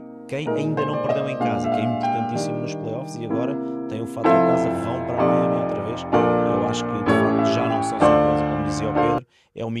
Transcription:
Already playing: C3 A#3 D#4 A#4
0.46 A#2 G#3 D#4 A#4
0.77 C5
0.93 D5
1.09 D#5
1.40 A#2 G#3 D4 F5
1.64 E5
1.72 F5
2.03 G5
2.34 D#3 G3 D4
3.29 C3 A#3 E4
4.24 F1 F2 E4 F4 A4 C5 E5
5.18 F1 F2 D#4 F4 G4 A4 D5
6.12 A#1 A#2 D4 F4 A4 A#4 D5
7.06 A1 A2 C#4 E4 G4 A4 C#5
7.39 E5
7.70 G5
8.00 D2 D3 D4 F4 A4 C5 D5
8.95 D4 F4 A4 C5 F5

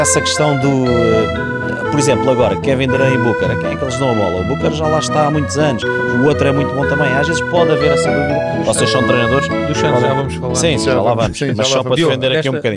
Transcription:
Already playing: F2 A4 C5
0.13 A3 C4 F4
0.36 C3 C5 F5
0.62 A3 C4 F4
0.84 E2 B4 E5
1.12 G#3 B3 E4
1.35 B2 G#4 B4
1.61 G#3 B3 E4
1.85 A2 E4 A4
2.12 A3 C4 E4
2.39 E2
2.63 A3 C4 E4
2.87 A2 B4
3.14 A3 B3 E4
3.38 E2
3.62 A3 B3 E4 D5
3.87 A2 E5
4.13 A3 B3 E4
4.35 E2 E5
4.60 A3 B3 E4
4.84 B2 D#5
5.08 F#3 B3 D#4 D#5
5.33 F#2 C#5
5.59 F#3 B3 D#4
5.82 B2 F#4 B4
6.06 F#3 B3 D#4
6.31 F#2 B4 D#5
6.56 F#3 B3 D#4
6.80 E2 G#4 B4
7.05 G#3 B3 E4
7.30 B2
7.54 G#3 B3 E4 B4 D5
7.79 E2 B4 E5
8.04 G#3 B3 E4 D5 F#5
8.29 B2 E5 G#5
8.53 G#3 B3 E4
8.78 A2 A4 C#5
9.02 A3 C#4 E4
9.25 E2
9.49 A3 C#4 E4 C#5 E5
9.74 A2 F#4 A4
9.99 A3 C#4 E4
10.23 E2
10.49 A3 C#4 E4
10.74 A3 C#4 E4

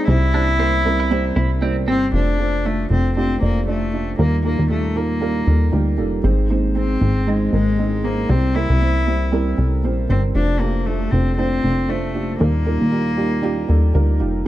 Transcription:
Already playing: G#3 C4 D#4 G4 C5
0.08 C2 C3 G3 C4 E4 C5
0.34 G3 C4 D4 E4 C5
0.59 G3 C4 E4 A#4
0.85 G3 C4 E4 A#4
1.00 E4
1.10 G3 C4 E4 C5
1.36 C2 G3 C4 E4 C5
1.61 G3 C4 E4 D5
1.88 G1 G3 C4 E4 C5
2.13 F1 C3 A3 D4 F4 C5
2.39 A3 D4 F4 C5
2.65 A3 D4 F4 D5
2.90 F1 A3 C4 D4 F4 C5
3.16 A3 C4 D4 F4 G4
3.42 F1 A3 A#3 D4 F4 D5
3.68 A3 D4 F4 D5
3.93 A3 D4 F4 D5
4.19 D#2 A#2 G3 A#3 D#4 F4 A#4
4.44 G3 A#3 D#4 F4 A#4
4.59 D#2
4.70 G3 A3 D#4 F4 A4
4.96 G3 A#3 D#4 F4 A#4
5.21 G3 D#4 F4 A#4
5.46 D#2 G3 D#4 F4 A4
5.72 D2 G3 D#4 F4 G4
5.98 F1 G3 D#4 F4 A4
6.24 G#1 G#2 D#3 G#3 C4 D#4 C5
6.49 G#3 C4 D#4 C5
6.75 G#3 C4 D#4 C5
7.01 G#1 G#3 C4 D#4 C5
7.27 G#3 C4 D#4 D#5
7.53 G#1 G#3 C4 D#4 A#4
7.78 G#3 C4 D#4 D#5
8.04 G#3 A#3 C4 D#4 C5
8.29 C2 C3 G3 C4 E4 C5
8.55 G3 C4 E4 A#4
8.70 C2
8.81 G3 C4 E4 C5
9.07 G3 C4 E4 C5
9.32 G3 C4 E4 A#4
9.58 C2 G3 C4 E4 A4
9.84 A#1 G3 C4 E4 C5
10.09 G1 G3 C4 E4 C5
10.35 F1 C3 A3 D4 F4 C5
10.60 A3 A#3 D4 F4 G4
10.86 A3 D4 F4 C5
11.12 F1 A3 C4 D4 F4 C5
11.37 A3 C4 D4 F4 C5
11.63 F1 A3 D4 F4 C5
11.88 A3 D4 F4 C5
12.14 A3 D4 F4 G4
12.40 D#2 A#2 G3 A#3 D#4 F4 A#4
12.66 G3 D#4 F4 A#4
12.81 D#2
12.91 G3 D#4 F4 G4
13.17 G3 D#4 F4 G4
13.42 G3 D#4 F4 G4
13.68 D#2 G3 D#4 F4 A4
13.94 D2 G3 D#4 F4 A#4
14.20 F1 G3 D#4 F4 G4

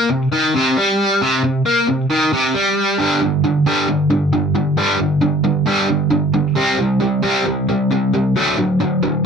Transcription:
0.09 C3
0.32 D#3
0.55 C3
0.77 G3
1.22 C3
1.44 C3
1.66 A#3
1.88 C3
2.10 D#3
2.33 C3
2.54 G3
2.99 G2 D3 G3
3.22 G2 D3
3.44 G2 D3
3.66 G2 D3 G3
3.88 G2 D3
4.10 G2 D3
4.33 G2 D3
4.55 G2 D3
4.77 G2 D3 G3
4.99 G2 D3
5.22 G2 D3
5.44 G2 D3
5.66 G2 D3 G3
5.88 G2 D3
6.11 G2 D3
6.34 G2 D3
6.56 C3 G3 C4
6.79 C3 G3
7.01 C3 G3
7.23 C3 G3 C4
7.46 C3 G3
7.69 C3 G3
7.91 C3 G3
8.13 C3 G3
8.36 D3 F#3 A3
8.58 D3 F#3
8.80 D3 F#3
9.03 D3 F#3

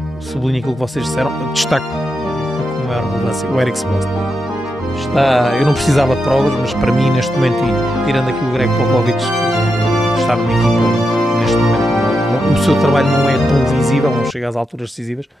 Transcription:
Already playing: D#2 D#3 D#4 G4 A#4 D#5
0.09 A#3
0.26 A#3 G4 A#4 D#5 G5
0.45 A#4
0.62 A#3 A#4 D#5 G5
0.80 A#4
0.95 D#2 D#3 A#3 G4 A#4 A#5
1.03 A#3
1.11 D#4
1.19 G4
1.28 G3 D#4
1.36 D#5
1.45 G5
1.53 A#5
1.61 G3 D#4 F4 F5 G5 F6
1.78 A#4
1.86 G4
1.92 D#2 D#3 D#4 D#5 D#6
2.00 A#3
2.08 D#4
2.17 G4
2.24 G3 D4 D#4 A#4 D5 D6
2.33 D#5
2.42 G5
2.50 A#5
2.58 G3 C4 D#4 C5 G5 C6
2.66 D#5
2.74 A#4
2.81 G4
2.88 G1 G2 A#3 D#4 G4 A#4 D#5 A#5
2.97 G3
3.05 A#3
3.12 D#4
3.20 G3 D#4 G4
3.29 A#4
3.37 D#5
3.46 G5
3.52 G3 C4 D#4 C5 C6
3.62 A#4
3.70 G4
3.78 D#4
3.83 G1 G2 A#3 A#4 A#5
3.93 G3
4.08 D#4
4.15 G3 D#4 G4 G5
4.25 A#4
4.32 A#3 A#4 D#5 A#5
4.48 G3 G#3 D#4 G#4 G#5
4.58 A#4
4.64 A#3 G4 A#4 A#5
4.73 D#4
4.80 F1 F2 G#3 C4 D#4 F4 C5 D#5 C6
4.88 C3
4.96 G#3
5.05 D#4
5.12 G#3 D#4 C5
5.21 G#4
5.45 G#3 D#4 G4 D#5 G5 G6
5.62 C5
5.76 F1 F2 F4 F5 F6
5.84 C3
5.92 G#3
6.00 D#4
6.07 G#3 D#4 C5 D#5 D#6
6.17 G#4
6.25 D#5
6.33 C6
6.39 G#3 D4 D#4 D5 D6
6.49 G#4
6.56 A#3 A#4 C5 A#5
6.64 D#4
6.71 G#1 G#2 F3 C4 F4 C5 F5 C6
6.79 G#3
6.87 F3
6.94 F4
7.02 C4 F4 C5
7.11 F4
7.19 F5
7.34 C4 D4 F4 D5 F5 D6
7.42 F4
7.49 A#3 A#4 C5 A#5
7.57 F4
7.64 G#1 G#2 C4 C5 C6
7.80 F3
7.87 F4
7.94 G#3 C4 F4 G#4 C5 G#5
8.03 F4
8.19 C6
8.27 C4 F4 F5
8.35 F4
8.43 C5
8.51 F4
8.57 A1 A2 F3 C4 F4 C5 F5 C6
8.66 A3
8.73 F3
8.82 F4
8.89 C4 F4 C5
8.98 F4
9.05 D#4 D#5 D#6
9.14 C6
9.21 C4 F4 G4 F5 G5 G6
9.30 F4
9.38 C5
9.45 F4
9.52 A1 A2 F4 F5 F6
9.60 A3
9.68 F3
9.76 F4
9.84 C4 D4 F4 C5 D5 D6
9.92 F4
10.00 F5
10.07 C6
10.16 C4 F4 C5 F5 C6
10.24 F4
10.32 C5
10.40 F4
10.47 A#1 A#2 F3 A#3 D4 F4 A#4 D5 A#5
10.55 F3
10.62 A#3 D4 D5 D6
10.70 F4
10.79 C4 D4 F4 C5 D5 C6
10.87 A#4
10.95 D4 D5 F5 D6
11.04 D6
11.12 C4 D4 F4 C5 F5 C6
11.20 A#4
11.28 D5
11.36 F4
11.43 A#1 A#2 A#3 A#4 A#5
11.52 F3
11.60 A#3
11.68 F4
11.76 G3 D4 F4 G4 D5 G5
11.85 A#4
11.93 F5
12.02 D6
12.09 D4 F4
12.18 A#4
12.26 D5
12.34 F4
12.41 G1 G2 G3 A#3 D4 G4 A#4 D5 A#5
12.49 D3
12.57 A#3
12.65 G4
12.72 D4 G4 D5
12.90 G5
12.98 D6
13.06 D4 F4 G4 F5 G5 F6
13.14 A#4
13.22 D5
13.30 G4
13.37 D#2 D#3 A#3 C4 D#4 C5 D#5 D#6
13.53 A#3
13.62 G4
13.69 A#3 C4 A#4 A#5
13.78 A#4
13.95 C6
14.03 C4 A#4 C5 C6
14.13 A#4
14.21 C5

